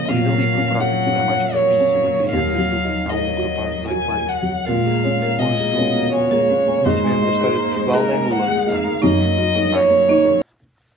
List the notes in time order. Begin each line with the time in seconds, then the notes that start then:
Already playing: F3 A#3 C#4 A#4 C#5 D#5
0.09 A#2 F#3 F5
0.33 A#3
0.57 C#4
0.80 F#3 A#4 F#5
1.05 C#4
1.29 C#5
1.54 F#3 A#4 C#5
1.80 C#4
2.06 A#3
2.32 D#2 F#3 F5
2.58 F#3
2.85 D#4
3.09 F#3 A#4 D#5
3.37 F#4
3.64 D#5
3.88 F#4 G#5
4.16 A#4
4.29 F#5
4.42 F#3
4.65 A#2 G#3 A#4 F5
4.85 G#3 A#3 F5
5.03 G#3 C#4 C#5
5.21 A#3 A#4
5.39 G#3 D#5 G#5
5.57 G#3 A#3
5.75 G#3 C#4 A#4
5.94 A#3 A#4 F5
6.12 G#3 C#5 G#5
6.29 G#3 A#3 A#4
6.50 G#3 C#4 C#5
6.67 A#3 A#4 G#5
6.84 G#2 A#3 G#4 C5
7.03 G#3 G#5
7.22 A#3 D#4 D#5
7.40 G#3 G#4 A#4
7.57 A#3 A#5
7.75 G#3
7.94 A#3 D#4 G#4 A#4
8.11 G#3 A#4 G#5
8.30 A#3 F#5 A#5
8.47 G#3 G#4
8.66 A#3 D#4 D#5 F5
8.84 G#3 A#4 A#5
9.02 F#2 A#3 D#4 D#5
9.20 F#3 A#3 A#4
9.38 A#3 D#4 F#4
9.55 F#3 D#4 A#4
9.72 A#3 C#5 D#5
9.89 F#3 A#3
10.08 A#3 D#4
10.25 F#3 A#4